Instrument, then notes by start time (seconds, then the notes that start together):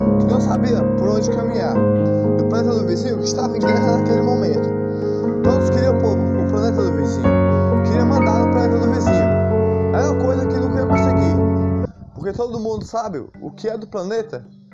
grand piano
Already playing: C#2 G#2 A#3 A#4 C5 C#5
0.06 G#2
0.32 A#3 A#4
0.79 C5
1.28 A#4
1.51 A#3
1.75 G#2 C5
2.00 D#3
2.24 A#3 G#4
2.69 A#4
3.17 G#4
3.40 A#3
3.62 G#2 C5 A#5 F#6
3.69 C7
3.86 D#3
4.09 A#3 G#4
4.56 A#4
5.02 G#4
5.23 A#3
5.44 F#2 C5
5.68 C#3
5.89 A#3 A#4
6.34 C5
6.78 A#4
7.03 A#3
7.24 F#2 C#5
7.48 C#3
7.71 A#3 A#4
7.94 D#4
8.16 C5 A#5 D#6
8.22 C#7
8.40 D#4
8.60 A#4
8.83 A#3
9.06 F#2 E5
9.27 C#3
9.50 A3 A4
9.98 B4
10.44 A4
10.68 A3
10.90 F#2 E5 A5 E6
10.95 C#7
11.14 C#3
11.38 A3 A4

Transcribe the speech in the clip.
que não sabia por onde caminhar. Do planeta do vizinho, que estava em guerra naquele momento. Todos queriam o planeta do vizinho queria mandar no planeta do vizinho. É uma coisa que não ia conseguir. Porque todo mundo sabe o que é do planeta,